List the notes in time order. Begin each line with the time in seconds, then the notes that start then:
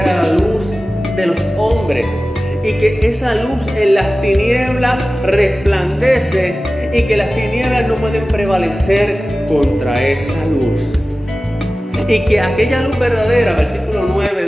Already playing: G3 B3 D4 A4 B4
0.05 G2 F#4, snare
0.23 snare
0.38 G1 G3 D4 F#4 D5, kick, closed hi-hat
0.72 F#4 E5, closed hi-hat
0.88 A1
1.05 D4 E5, cross-stick, closed hi-hat
1.36 G1 F#4 D5, cross-stick, closed hi-hat
1.69 F#1 D4 B4, kick, closed hi-hat
2.03 E1 B4, closed hi-hat
2.35 F#1 F#4 B4, cross-stick, closed hi-hat
2.67 G1 D4, closed hi-hat
3.02 C2 G3 C4 E4, kick, closed hi-hat
3.36 E4 E5, closed hi-hat
3.52 D2
3.68 C4, cross-stick, closed hi-hat
4.01 C2 E4 D5, closed hi-hat
4.33 B1 C4 C5, kick, closed hi-hat
4.67 A1 C5, closed hi-hat
4.99 B1 D4 B4, cross-stick, closed hi-hat
5.17 E4
5.32 C2 C4, closed hi-hat
5.66 D2 D3 A3 D4 F#4 C5, kick, closed hi-hat
6.00 E4 E5, closed hi-hat
6.16 E2 F#4
6.32 C4, cross-stick, closed hi-hat
6.65 D2 F#4 D5, cross-stick, closed hi-hat
6.97 C2 C4 C5, kick, closed hi-hat
7.31 B1 A4 C5, closed hi-hat
7.63 C2 F#4 C5, cross-stick, closed hi-hat
7.95 D2 C4, closed hi-hat
8.29 A1 A2 G4 A4, kick, closed hi-hat, shaker
8.45 shaker
8.63 E4 E5, closed hi-hat, shaker
8.71 F#5
8.79 B1 E5, kick, shaker
8.96 D4, cross-stick, closed hi-hat, shaker
9.12 shaker
9.29 A1 E4 D5, closed hi-hat, shaker
9.47 shaker
9.62 G1 D4 B4, kick, closed hi-hat, shaker
9.80 shaker
9.95 F#1 A4, cross-stick, closed hi-hat, shaker
10.13 B4, shaker
10.28 G1 E4 B4, cross-stick, closed hi-hat, shaker
10.44 shaker
10.61 A1 D4, closed hi-hat, shaker
10.78 shaker
10.94 G1 F#3 F#4, kick, closed hi-hat, shaker
11.10 shaker
11.28 B3 E5, closed hi-hat, shaker
11.44 A1, shaker
11.61 F#3, cross-stick, closed hi-hat, shaker
11.77 shaker
11.94 G1 B3 D5, cross-stick, closed hi-hat, shaker
12.11 shaker
12.26 F#1 F#3 B4, kick, closed hi-hat, shaker
12.44 shaker
12.59 E1 D4, closed hi-hat, shaker
12.78 shaker
12.92 F#1 B3 B4, cross-stick, closed hi-hat, shaker
13.08 shaker
13.24 G1 F#3, closed hi-hat, shaker
13.43 shaker
13.58 C2 G3 E4, kick, closed hi-hat, shaker
13.74 shaker
13.92 B3 E5, closed hi-hat, shaker
14.07 D2, shaker
14.24 G3